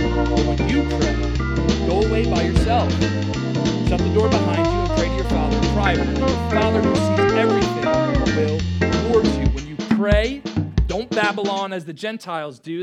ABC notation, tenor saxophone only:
X:1
M:4/4
L:1/8
Q:"Swing" 1/4=182
K:Fmix
V:1 name="Tenor saxophone"
z8 | z8 | z8 | z C D =E F _E C B,- |
B,4 z C B, _A, | A, C E G A G F E- | E2 z6 | z8 |
z8 |]